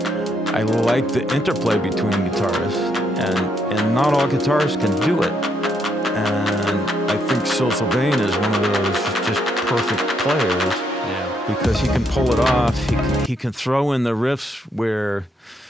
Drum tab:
CC |--------------------------------|--------------------------------|--------------------------------|--------------------------------|
HH |x---x---x---xxxxx---x---x---xxxx|x---x---x---xxxxx---x---x---xxxx|x---x---x---xxxxx---x---x---xxxx|x---x---x---xxxxx---x---x---xxxx|
CP |x-------x-------x-------x-------|x-------x-------x-------x-------|x-------x-------x-------x-------|x---x---x---x---x---x---x---x---|
SD |--------------------------------|--------------------------------|--------------------------------|--------------------------------|
BD |--------------------------------|--------------------------------|--------------------------------|--------------------------------|

CC |--------------------------------|--------------------------------|--------------------------------|x-------------------------------|
HH |x---x---x---xxxxx---x---x---xxxx|x---x---x---xxxxx---x---x---xxxx|x---x---x---xxxx----------------|x---x---x---xxxxx---x---x---xxx-|
CP |x---x---x---x---x---x---x---x---|x-x-x-x-x-x-x-x-x-x-x-x-x-x-x-x-|x-x-x-x-x-x-x-x-----------------|----------------x---------------|
SD |--------------------------------|--------------------------------|--------------------------------|--r-----------------------r-----|
BD |--------------------------------|--------------------------------|--------------------------------|o-----o-------------o---o-------|